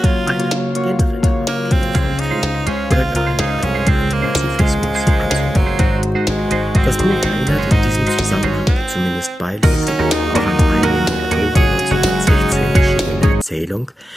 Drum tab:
CC |----------------|----------------|----------------|----------------|
HH |x-xxx-x-x-x-x-xx|x-x-x-x-x-x-x-x-|x-x-x-x-x-x-x-x-|x-x-x-x-x-x-x-x-|
TB |----------------|----------------|----------------|----------------|
SD |----o-------o---|----o-------o---|----o-------o---|----o-------o---|
BD |o-------o-o---o-|o-------o-------|o-----o---o---o-|o-------o-------|

CC |----------------|x---------------|----------------|
HH |x-xxx-x---------|x-x-x-x-x-x-x-x-|x-x-x-x-x-x-x-x-|
TB |----------------|----x-------x---|----x-------x---|
SD |----o---o-------|----o-------o---|----o-------o---|
BD |o-------o-------|o-------o-------|o-----o---o---o-|